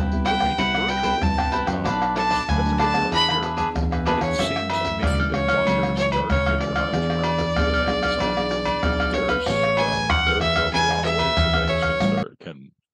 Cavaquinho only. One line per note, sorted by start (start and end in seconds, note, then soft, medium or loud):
0.00 0.24 E4 soft
0.00 0.25 B4 medium
0.00 0.25 C5 medium
0.00 0.26 G5 medium
0.25 0.41 E4 medium
0.25 0.40 B4 medium
0.25 0.41 C5 medium
0.25 0.39 G5 medium
0.40 0.57 B4 soft
0.40 0.57 C5 soft
0.40 0.56 G5 soft
0.58 0.87 E4 medium
0.58 0.89 B4 medium
0.58 0.88 C5 medium
0.88 1.02 E4 medium
0.88 1.03 B4 medium
0.88 1.03 C5 medium
0.88 1.04 G5 medium
1.04 1.14 E4 medium
1.04 1.14 B4 medium
1.04 1.14 C5 medium
1.04 1.15 G5 medium
1.38 1.52 B4 soft
1.38 1.51 C5 soft
1.38 1.52 G5 medium
1.51 1.67 E4 medium
1.51 1.66 B4 medium
1.51 1.67 C5 medium
1.51 1.65 G5 medium
1.66 1.83 B4 soft
1.66 1.84 C5 soft
1.66 1.83 G5 soft
1.84 2.14 D4 medium
1.84 2.15 A4 medium
1.84 2.15 B4 medium
1.84 2.16 D5 medium
2.15 2.29 D4 medium
2.15 2.29 A4 medium
2.15 2.30 B4 medium
2.15 2.30 D5 soft
2.30 2.41 D4 medium
2.30 2.41 A4 medium
2.30 2.41 B4 medium
2.30 2.41 D5 medium
2.48 2.77 D4 medium
2.48 2.78 A4 medium
2.48 2.79 B4 medium
2.48 2.79 D5 medium
2.78 2.94 D4 medium
2.78 2.94 A4 medium
2.78 2.93 B4 medium
2.78 2.92 D5 medium
2.95 3.11 A4 soft
3.11 3.41 D4 medium
3.11 3.42 G#4 medium
3.11 3.42 B4 medium
3.11 3.43 E5 medium
3.42 3.55 D4 soft
3.42 3.56 G#4 medium
3.42 3.56 B4 medium
3.42 3.57 E5 medium
3.56 3.67 D4 medium
3.56 3.67 G#4 medium
3.56 3.68 B4 medium
3.56 3.68 E5 medium
3.91 4.05 G#4 soft
3.91 4.06 B4 soft
3.91 4.06 E5 medium
4.05 4.21 D4 medium
4.05 4.20 G#4 medium
4.05 4.20 B4 medium
4.05 4.18 E5 medium
4.20 4.36 E5 soft